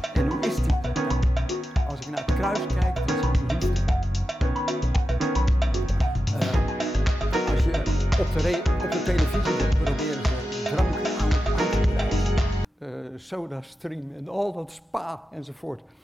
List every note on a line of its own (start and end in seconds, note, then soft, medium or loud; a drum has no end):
0.00 0.13 D#3 medium
0.00 0.14 B3 medium
0.00 0.14 C#4 medium
0.00 cowbell medium
0.04 closed hi-hat soft
0.16 0.26 B1 medium
0.16 0.93 D#3 medium
0.16 0.93 B3 medium
0.16 0.94 C#4 medium
0.16 0.21 B4 medium
0.16 kick loud
0.16 closed hi-hat soft
0.31 0.40 B5 medium
0.31 closed hi-hat soft
0.43 0.50 F#4 medium
0.43 closed hi-hat medium
0.43 cowbell medium
0.57 0.66 B1 medium
0.57 closed hi-hat soft
0.70 0.77 F#5 medium
0.70 kick loud
0.70 closed hi-hat soft
0.84 0.92 B1 medium
0.84 0.88 B4 medium
0.84 closed hi-hat soft
0.84 cowbell medium
0.96 2.26 D#3 medium
0.96 2.26 B3 medium
0.96 2.26 C#4 medium
0.96 1.07 A#4 medium
0.96 muted fingered electric bass stroke soft
0.96 closed hi-hat medium
1.10 1.43 B1 medium
1.10 1.14 B5 medium
1.10 closed hi-hat soft
1.23 kick loud
1.23 closed hi-hat soft
1.37 closed hi-hat soft
1.37 cowbell medium
1.49 1.57 F#4 medium
1.49 closed hi-hat medium
1.64 closed hi-hat soft
1.76 1.87 F#5 medium
1.76 kick loud
1.76 closed hi-hat soft
1.76 cowbell medium
1.90 closed hi-hat soft
2.02 closed hi-hat medium
2.17 closed hi-hat soft
2.17 cowbell medium
2.28 2.39 B1 medium
2.28 3.05 D#3 medium
2.28 3.06 B3 medium
2.28 3.06 C#4 medium
2.28 2.33 B4 medium
2.28 kick loud
2.28 closed hi-hat soft
2.43 2.53 B5 medium
2.43 closed hi-hat soft
2.55 2.63 F#4 medium
2.55 closed hi-hat medium
2.55 cowbell medium
2.70 2.78 B1 medium
2.70 closed hi-hat soft
2.82 2.89 F#5 medium
2.82 kick loud
2.82 closed hi-hat medium
2.96 3.05 B1 medium
2.96 3.00 B4 medium
2.96 closed hi-hat soft
2.96 cowbell medium
3.08 4.38 D#3 medium
3.08 4.38 B3 medium
3.08 4.39 C#4 medium
3.08 3.19 A#4 medium
3.08 closed hi-hat medium
3.23 3.55 B1 medium
3.23 3.27 B5 medium
3.23 closed hi-hat soft
3.35 kick medium
3.35 closed hi-hat soft
3.49 closed hi-hat soft
3.49 cowbell medium
3.61 4.22 F#1 medium
3.61 3.69 F#4 medium
3.61 closed hi-hat medium
3.76 closed hi-hat medium
3.88 3.99 F#5 medium
3.88 kick loud
3.88 closed hi-hat soft
3.88 cowbell medium
4.03 closed hi-hat soft
4.15 closed hi-hat medium
4.29 closed hi-hat soft
4.29 cowbell medium
4.41 4.51 B1 medium
4.41 5.18 D#3 medium
4.41 5.18 B3 medium
4.41 5.19 C#4 medium
4.41 4.46 B4 medium
4.41 kick loud
4.41 closed hi-hat medium
4.56 4.65 B5 medium
4.56 closed hi-hat soft
4.68 4.75 F#4 medium
4.68 closed hi-hat medium
4.68 cowbell medium
4.82 4.91 B1 medium
4.82 closed hi-hat soft
4.94 5.02 F#5 medium
4.94 kick loud
4.94 closed hi-hat medium
5.09 5.17 B1 medium
5.09 5.13 B4 medium
5.09 closed hi-hat soft
5.09 cowbell medium
5.20 6.50 D#3 medium
5.20 6.51 B3 medium
5.20 6.51 C#4 medium
5.20 5.32 A#4 medium
5.20 muted fingered electric bass stroke soft
5.20 closed hi-hat medium
5.35 5.75 B1 medium
5.35 5.39 B5 medium
5.35 closed hi-hat medium
5.47 kick loud
5.47 closed hi-hat medium
5.62 closed hi-hat soft
5.62 cowbell medium
5.74 5.84 F#1 medium
5.74 5.81 F#4 medium
5.74 closed hi-hat medium
5.88 5.97 F#1 medium
5.88 closed hi-hat medium
6.00 6.12 F#5 medium
6.00 kick loud
6.00 closed hi-hat medium
6.00 high tom medium
6.00 cowbell medium
6.15 6.23 F#1 medium
6.15 closed hi-hat soft
6.15 high tom medium
6.27 closed hi-hat medium
6.27 mid tom medium
6.42 snare medium
6.42 closed hi-hat soft
6.42 cowbell medium
6.53 6.64 G#1 medium
6.53 7.30 F#3 medium
6.53 7.31 B3 medium
6.53 7.31 D#4 medium
6.53 12.65 G#4 medium
6.53 6.58 G#4 medium
6.53 7.31 G#4 medium
6.53 12.65 F#5 medium
6.53 kick loud
6.53 closed hi-hat medium
6.68 6.78 G#5 medium
6.68 closed hi-hat soft
6.80 6.88 D#4 medium
6.80 open hi-hat loud
6.80 cowbell medium
6.95 7.03 G#1 medium
6.95 cross-stick medium
6.95 closed hi-hat soft
7.07 7.14 D#5 medium
7.07 kick loud
7.07 clap loud
7.07 closed hi-hat medium
7.21 7.30 G#1 medium
7.21 7.25 G#4 medium
7.21 closed hi-hat soft
7.21 cowbell medium
7.32 8.63 F#3 medium
7.32 8.63 B3 medium
7.32 8.64 D#4 medium
7.32 7.44 F#4 medium
7.32 8.64 A#4 medium
7.32 open hi-hat medium
7.47 7.80 G#1 medium
7.47 7.51 G#5 medium
7.47 cross-stick medium
7.47 closed hi-hat medium
7.60 kick loud
7.60 closed hi-hat medium
7.74 closed hi-hat soft
7.74 cowbell medium
7.86 8.46 F#1 medium
7.86 7.94 D#4 medium
7.86 open hi-hat loud
8.00 closed hi-hat medium
8.12 8.24 D#5 medium
8.12 kick loud
8.12 clap loud
8.12 closed hi-hat medium
8.12 cowbell medium
8.27 closed hi-hat soft
8.39 open hi-hat medium
8.53 closed hi-hat medium
8.53 cowbell medium
8.65 8.76 G#1 medium
8.65 9.43 F#3 medium
8.65 9.43 B3 medium
8.65 9.43 D#4 medium
8.65 8.71 G#4 medium
8.65 9.44 G#4 medium
8.65 kick loud
8.65 closed hi-hat medium
8.80 8.90 G#5 medium
8.80 closed hi-hat soft
8.92 9.00 D#4 medium
8.92 open hi-hat loud
8.92 cowbell medium
9.07 9.15 G#1 medium
9.07 cross-stick medium
9.07 closed hi-hat soft
9.19 9.26 D#5 medium
9.19 kick loud
9.19 clap loud
9.19 closed hi-hat soft
9.33 9.42 G#1 medium
9.33 9.37 G#4 medium
9.33 closed hi-hat soft
9.33 cowbell medium
9.45 10.75 F#3 medium
9.45 10.76 B3 medium
9.45 10.76 D#4 medium
9.45 9.57 F#4 medium
9.45 10.76 A#4 medium
9.45 muted fingered electric bass stroke soft
9.45 open hi-hat medium
9.60 9.93 G#1 medium
9.60 9.64 G#5 medium
9.60 cross-stick medium
9.60 closed hi-hat soft
9.72 kick loud
9.72 closed hi-hat medium
9.87 closed hi-hat soft
9.87 cowbell medium
9.99 10.06 D#4 medium
9.99 open hi-hat loud
10.13 closed hi-hat medium
10.25 10.36 D#5 medium
10.25 kick loud
10.25 clap loud
10.25 closed hi-hat medium
10.25 cowbell medium
10.40 closed hi-hat soft
10.52 open hi-hat medium
10.66 closed hi-hat soft
10.66 cowbell medium
10.78 10.88 G#1 loud
10.78 11.55 F#3 medium
10.78 11.55 B3 medium
10.78 11.56 D#4 medium
10.78 10.83 G#4 medium
10.78 11.56 G#4 medium
10.78 kick loud
10.78 closed hi-hat soft
10.93 11.02 G#5 medium
10.93 closed hi-hat soft
11.05 11.12 D#4 medium
11.05 open hi-hat loud
11.05 cowbell medium
11.20 11.28 G#1 medium
11.20 cross-stick medium
11.20 closed hi-hat soft
11.32 11.39 D#5 medium
11.32 kick loud
11.32 clap loud
11.32 closed hi-hat soft
11.46 11.54 G#1 medium
11.46 11.50 G#4 medium
11.46 closed hi-hat soft
11.46 cowbell medium
11.58 12.65 F#3 medium
11.58 12.65 B3 medium
11.58 12.65 D#4 medium
11.58 11.69 F#4 medium
11.58 12.65 A#4 medium
11.58 open hi-hat medium
11.73 12.05 G#1 medium
11.73 11.77 G#5 medium
11.73 cross-stick medium
11.73 closed hi-hat soft
11.84 kick loud
11.84 closed hi-hat soft
11.99 closed hi-hat soft
11.99 cowbell medium
12.11 12.65 F#1 loud
12.11 12.19 D#4 medium
12.11 open hi-hat loud
12.26 closed hi-hat soft
12.38 12.49 D#5 medium
12.38 kick loud
12.38 clap loud
12.38 closed hi-hat soft
12.38 cowbell medium
12.52 closed hi-hat soft